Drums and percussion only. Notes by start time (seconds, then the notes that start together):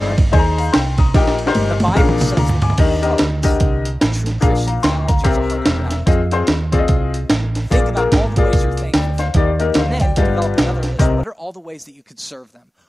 0.18 kick, ride
0.33 kick, ride
0.58 ride
0.74 snare, ride
0.98 kick, snare, ride
1.14 kick, snare, ride
1.27 snare
1.39 ride
1.47 snare
1.55 high tom, ride
1.80 high tom, ride
1.88 mid tom
1.97 kick, ride
2.09 mid tom
2.21 mid tom, ride
2.37 mid tom, ride
2.49 floor tom
2.62 floor tom, ride
2.70 floor tom
2.78 kick, closed hi-hat, crash
3.03 closed hi-hat
3.18 snare, closed hi-hat
3.43 kick, closed hi-hat
3.60 kick, closed hi-hat
3.85 closed hi-hat
4.01 snare, closed hi-hat
4.26 snare, closed hi-hat
4.42 kick, closed hi-hat
4.68 closed hi-hat
4.83 snare, closed hi-hat
5.09 kick, closed hi-hat
5.24 kick, closed hi-hat
5.50 closed hi-hat
5.65 snare, closed hi-hat
5.90 snare, closed hi-hat
6.07 kick, closed hi-hat
6.31 closed hi-hat
6.47 snare, closed hi-hat
6.72 kick, closed hi-hat
6.88 kick, closed hi-hat
7.14 closed hi-hat
7.29 snare, closed hi-hat
7.55 snare, closed hi-hat
7.71 kick, closed hi-hat
7.97 closed hi-hat
8.12 kick, snare, closed hi-hat
8.36 kick, closed hi-hat
8.53 kick, closed hi-hat
8.77 closed hi-hat
8.94 snare, closed hi-hat
9.18 snare, closed hi-hat
9.34 kick, closed hi-hat
9.60 closed hi-hat
9.74 snare, closed hi-hat
10.00 kick, closed hi-hat
10.16 kick, closed hi-hat
10.42 closed hi-hat
10.58 snare, closed hi-hat
10.83 snare, closed hi-hat
10.99 kick, closed hi-hat